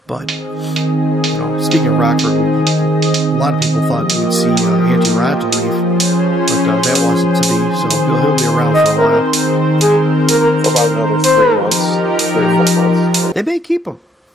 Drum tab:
HH |--o---o---o---o-|--o---o--oo---o-|--o---o---o---o-|--o---o--oo---o-|

HH |--o---o---o---o-|--o---o--oo---o-|--o---o---o---o-|